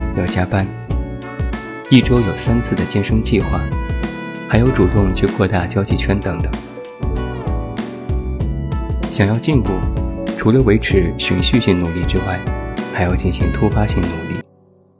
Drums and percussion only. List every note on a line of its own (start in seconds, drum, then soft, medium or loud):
0.27 finger snap medium
0.27 snare loud
0.27 closed hi-hat medium
0.59 closed hi-hat medium
0.90 kick loud
0.90 closed hi-hat medium
1.22 closed hi-hat medium
1.40 kick loud
1.40 closed hi-hat soft
1.53 finger snap medium
1.53 snare loud
1.53 closed hi-hat loud
1.85 closed hi-hat medium
2.03 kick medium
2.16 closed hi-hat loud
2.47 kick loud
2.47 closed hi-hat medium
2.77 finger snap medium
2.77 snare loud
2.77 closed hi-hat medium
3.09 kick medium
3.09 closed hi-hat medium
3.40 kick loud
3.40 closed hi-hat medium
3.72 kick medium
3.72 closed hi-hat medium
3.90 kick medium
3.90 closed hi-hat soft
4.03 finger snap medium
4.03 snare loud
4.03 closed hi-hat loud
4.35 closed hi-hat medium
4.53 kick medium
4.66 closed hi-hat loud
4.83 kick medium
4.97 kick loud
4.97 closed hi-hat medium
5.27 finger snap medium
5.27 snare loud
5.27 closed hi-hat medium
5.60 closed hi-hat medium
5.90 kick loud
5.90 closed hi-hat medium
6.22 closed hi-hat medium
6.40 kick medium
6.40 closed hi-hat soft
6.53 finger snap medium
6.53 snare loud
6.53 closed hi-hat loud
6.85 closed hi-hat medium
7.03 kick medium
7.16 closed hi-hat loud
7.47 kick loud
7.47 closed hi-hat medium
7.77 finger snap medium
7.77 snare loud
7.77 closed hi-hat medium
8.09 kick medium
8.09 closed hi-hat medium
8.40 kick loud
8.40 closed hi-hat medium
8.72 kick medium
8.72 closed hi-hat medium
8.90 kick medium
8.90 closed hi-hat soft
9.03 finger snap medium
9.03 snare loud
9.03 closed hi-hat loud
9.35 closed hi-hat medium
9.53 kick medium
9.66 closed hi-hat loud
9.83 kick loud
9.97 kick loud
9.97 closed hi-hat medium
10.27 finger snap medium
10.27 snare loud
10.27 closed hi-hat medium
10.60 closed hi-hat medium
10.90 kick loud
10.90 closed hi-hat medium
11.22 closed hi-hat medium
11.40 kick loud
11.40 closed hi-hat soft
11.53 finger snap medium
11.53 snare loud
11.53 closed hi-hat loud
11.85 closed hi-hat medium
12.03 kick medium
12.16 closed hi-hat loud
12.47 kick loud
12.47 closed hi-hat medium
12.77 finger snap medium
12.77 snare loud
12.77 closed hi-hat medium
13.09 kick medium
13.09 closed hi-hat medium
13.40 kick loud
13.40 closed hi-hat medium
13.72 kick medium
13.72 closed hi-hat medium
13.89 kick loud
13.89 closed hi-hat soft
14.03 finger snap medium
14.03 snare loud
14.03 closed hi-hat loud
14.35 closed hi-hat medium